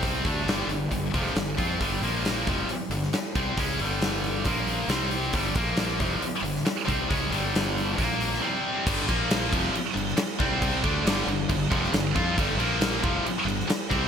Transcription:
Already playing: C2 C3 G3 C4
0.03 kick, open hi-hat
0.24 D2 D3 A3 D4, kick, open hi-hat
0.44 G1 G2, open hi-hat
0.49 D3 G3, snare
0.67 G1 G2 D3, open hi-hat
0.91 G1 G2 D3, kick, open hi-hat
1.13 F1 F2 C3 F3, kick, open hi-hat
1.26 snare
1.35 G1 G2 D3, snare, open hi-hat
1.58 F2 F3 C4 F4, kick, open hi-hat
1.80 G1 G2 D3 G3, kick, open hi-hat
2.02 A#1 A#2 F3 A#3, open hi-hat
2.25 snare, open hi-hat
2.47 F1 F2 C3 F3, kick, open hi-hat
2.68 muted fingered electric bass stroke, muted distorted electric guitar stroke, open hi-hat
2.90 G1 G2 D3, open hi-hat
3.03 snare
3.13 muted fingered electric bass stroke, muted distorted electric guitar stroke, snare, open hi-hat
3.35 C2 C3 G3 C4, kick, open hi-hat
3.57 C#2 C#3 G#3 C#4, kick, open hi-hat
3.79 G1 G2 D3 G3, open hi-hat
4.02 snare, open hi-hat
4.24 open hi-hat
4.45 A#1 A#2 F3 A#3, kick, open hi-hat
4.67 open hi-hat
4.88 C2 C3 G3 C4, snare, open hi-hat
5.11 open hi-hat
5.33 G1 G2 D3 G3, kick, open hi-hat
5.55 A#1 A#2 F3 A#3, kick, open hi-hat
5.77 snare, open hi-hat
5.99 F1 F2 C3 F3, kick, open hi-hat
6.21 muted fingered electric bass stroke, muted distorted electric guitar stroke, open hi-hat
6.42 G1 G2 D3, open hi-hat
6.56 snare
6.64 muted fingered electric bass stroke, muted distorted electric guitar stroke, snare, open hi-hat
6.85 C2 C3 G3 C4, kick, open hi-hat
7.09 C#2 C#3 G#3 C#4, kick, open hi-hat
7.30 G1 G2 D3 G3, open hi-hat
7.55 snare, open hi-hat
7.78 open hi-hat
7.97 A#1 A#2 F3 A#3, kick, open hi-hat
8.21 open hi-hat
8.34 snare
8.41 C3 G3 C4
8.86 G1 G2 D3 G3, kick, crash
9.07 A#1 A#2 F3 A#3, kick, crash
9.31 snare, crash
9.50 F1 F2 C3 F3, kick, crash
9.72 muted distorted electric guitar stroke, muted fingered electric bass stroke, crash
9.94 G1 G2 D3, crash
10.08 snare
10.17 muted distorted electric guitar stroke, snare, crash
10.39 C2 C3 G3 C4, kick, crash
10.62 kick, crash
10.83 D2 D3 A3 D4, kick, crash
11.05 G1 G2 D3 G3, snare, crash
11.27 G1 G2 D3, crash
11.49 G1 G2 D3, kick, crash
11.70 F1 F2 C3 F3, kick, crash
11.84 snare
11.92 G1 G2 D3, snare, crash
12.15 F2 F3 C4 F4, kick, crash
12.36 G1 G2 D3 G3, kick, crash
12.57 A#1 A#2 F3 A#3, crash
12.81 snare, crash
13.02 F1 F2 C3 F3, kick, crash
13.24 muted fingered electric bass stroke, muted distorted electric guitar stroke, crash
13.45 G1 G2 D3, crash
13.60 snare
13.67 muted distorted electric guitar stroke, muted fingered electric bass stroke, snare, crash
13.90 C2 C3 G3 C4, kick, crash

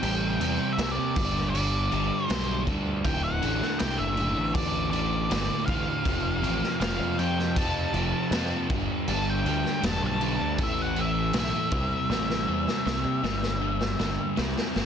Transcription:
Already playing: G5
0.02 A1 C3 G3 C4, crash
0.40 E2 C3 G3 C4, crash
0.73 E5
0.78 C2 C3 G3 C4, snare, crash
0.91 D5
0.98 C3
1.16 G1 G2 D3 G3, kick, crash
1.36 snare
1.50 G2 D5
1.54 D3 G3, crash
1.91 G1 G2 D3 G3, crash
2.26 G2 D3 G3 C5, crash
2.30 B1, snare
2.66 D2 G2 D3 G3, kick, crash
3.04 D1 D2 A2 D3 G5, kick, crash
3.24 F#5
3.41 A1 D2 A2 D3, crash
3.62 snare
3.79 C2 D2 A2 D3 G5, snare, crash
3.98 F#1 E5
4.16 D2 A2 D3, crash
4.38 A1
4.54 D2 A2 D3 D5, kick, crash
4.91 D2 A2 D3 D5, crash
5.29 G1 D2 A2 D3, snare, crash
5.66 A1 D2 A2 D3 F5, kick, crash
6.04 F1 F2 C3 F3, kick, crash
6.42 A1 F2 C3 F3, crash
6.63 snare
6.80 F1 F2 C3 F3 F5, snare, crash
6.99 F2
7.19 F2 C3 F3 G5, crash
7.39 snare
7.56 F2 C3 F3 A5, kick, crash
7.94 F1 F2 C3 F3, crash
8.31 F2 C3 F3, snare, crash
8.70 G1 G2 D3 G3, kick, crash
9.08 G1 G2 D3 G3 A5, crash
9.30 G5
9.45 D2 G2 D3 G3, crash
9.65 snare
9.82 E1 G2 D3 G3 A5, snare, crash
10.02 B1
10.07 A5
10.21 G2 D3 G3, crash
10.40 D2
10.58 A1 A2 E3 A3, kick, crash
10.63 E5
10.82 F#5
10.96 A2 E3 A3, crash
11.01 E5
11.33 B1 A2 E3 A3, snare, crash
11.39 E5
11.71 C2 C3 G3 C4, kick, crash
12.10 A1 C3 G3 C4, snare
12.30 snare
12.47 E2 C3 G3 C4
12.68 snare
12.85 C2 C3 G3 C4, snare
13.05 C3
13.23 G1 G2 D3 G3, snare
13.43 snare
13.62 G2 D3 G3
13.81 snare
13.99 G1 G2 D3 G3, snare
14.37 C2 C3 G3 C4, snare
14.58 snare
14.76 G1 C3 G3 C4, snare

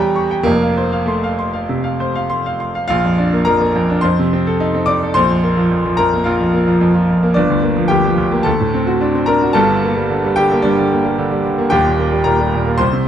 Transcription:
Already playing: E2 G3 G4 C#5 A#5
0.00 G5
0.16 C#6
0.31 G5
0.43 F1 F2 A#3
0.62 F5
0.77 C5
0.93 F5
1.06 A3 C6
1.24 F5
1.39 C6
1.53 F5
1.69 C3
1.84 F5
2.00 C5
2.15 F5
2.30 C6
2.46 F5
2.60 C6
2.75 F5
2.88 A#1 F4 F5
3.05 F2
3.18 D4
3.33 A#3
3.45 F2 A#4 A#5
3.61 A#3
3.75 F2
3.90 D4
4.01 F2 C5 C6
4.19 C3
4.33 C4
4.47 A4
4.60 D#4
4.75 C4
4.86 D#4 D5 D6
5.03 A4
5.14 A#1 C5 C6
5.30 F2
5.43 A#3
5.57 F3
5.71 F2
5.86 F3
5.97 F2 A#4 A#5
6.14 A#3
6.24 A#1 F4 F5
6.40 F2
6.54 A#3
6.67 F3
6.81 F2
6.95 F3
7.09 F2
7.23 A#3
7.34 G1 D4 D5
7.50 D2
7.63 A#3
7.77 F3
7.88 D2 G4 G5
8.04 F3
8.18 D2
8.31 A#3
8.43 D2 A4 A5
8.60 A2
8.74 C4
8.87 F#4
9.01 D4
9.15 C4
9.26 D4 A#4 A#5
9.42 F#4
9.53 G1 G2 A4 A5
9.69 D3
9.83 A#3
9.97 G3
10.10 D3
10.24 G3
10.36 D3 G4 G5
10.52 A#3
10.62 G2 D4 D5
10.78 D3
10.91 A#3
11.05 G3
11.18 D3
11.31 G3
11.45 D3
11.58 A#3
11.70 D#1 D#2 G4 G5
11.86 A#2
11.99 A#3
12.12 G3
12.24 A#2 A#4 A#5
12.40 G3
12.54 A#2
12.67 A#3
12.78 C2 C5 C6
12.93 C3

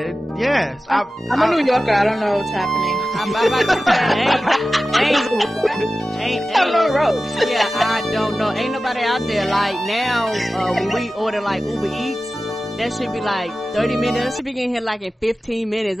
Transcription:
0.04 D#2
0.29 D#4 G4
0.45 A#3 D#4 G4
0.87 A#3 D#4 G4
1.09 C6
1.17 A#1 A#5
1.44 D#4 F#4
1.59 A#3 D#4 G4 A5
1.75 C#2
2.01 D#4 G4 G5
2.16 A#3 D#4 G4
2.32 D2 A5
2.59 D4 F#4 C6
2.72 A3 D4 F#4
3.16 A3 D4 F#4 D6
3.26 C6
3.33 D6
3.46 A1
3.73 D4 F#4
3.87 A3 D4 F#4
4.01 A1 C5
4.31 D4 F#4 D5
4.45 A3 D4 A4
4.60 D2 D#5
4.88 D4 F#4 F#5
5.02 A3 D4 F#4 G5
5.16 A5
5.43 A1 D4 F#4 G5
5.59 A3 D4 F#4
5.72 A1 A5
6.00 D4 F#4 F#5
6.15 A3 D4 A4
6.57 A3 D4 A4 D#5
6.85 D2 D5
6.96 D#5
7.00 D5
7.16 D4 F#4
7.30 A3 D4 A4
7.73 A1 D4 F#4
7.88 A3 D4 F#4
8.04 A1
8.31 D4 F#4
8.46 A3 D4 F#4
8.55 C5 D5
8.85 A3 D4 A4 D5
8.94 C5
9.00 D5
9.18 D#2
9.43 D#4 F#5
9.47 G4
9.57 A#3 G5
9.61 D#4 F#4
9.72 A5
9.85 A#5
10.02 A#1 D#4 G4
10.17 A#3 D#4 G4
10.27 G5
10.34 A#1
10.57 D#4 G4 F#5
10.75 A#3 D#4 G4
10.86 D#5
11.07 D#5
11.14 D5
11.19 A#3 D#4 G4
11.47 D2
11.75 D4 F#4
11.91 A3 D4 F#4
12.33 A1 D4 A4
12.48 A3 D4 F#4
12.62 A1
12.90 D4 F#4
13.05 A3 D4 F#4
13.19 C5
13.47 A3 D4 F#4 D5
13.76 D2 D#5
14.05 D4 F#4 F#5
14.21 A3 D4 F#4 G5
14.35 A5

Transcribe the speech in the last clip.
it- Yes. I, I'm a I- New Yorker. I don't know what's happening. I'm about to say, ain't, ain't, ain't, I ain't, know roads. yeah, I don't know. Ain't nobody out there like now, uh, when we order like Uber Eats, that should be like 30 minutes. That should be getting here like in 15 minutes.